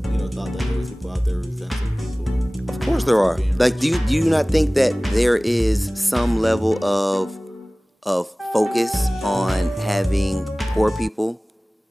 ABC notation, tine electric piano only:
X:1
M:4/4
L:1/16
Q:1/4=108
K:Bm
V:1 name="Tine electric piano" clef=bass
B,,,2 B,,,2 B,,2 z B,,, z B,,, B,,2 z A,, A,,, ^A,,, | B,,,2 B,,,2 B,,2 z B,,, z B,,, B,,2 z A,, G,, F,, | G,,2 G,,2 G,2 z A,, z G,, G,2 z E, ^E,, F,, | z16 |
B,,,2 z B,, z2 A,,2 F,,2 D,,2 z B,,, A,,, ^A,,, |]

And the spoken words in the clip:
you know thought that there was people out there resenting people Of course um, there are. Like, rich. do you do you not think that there is some level of of focus on having poor people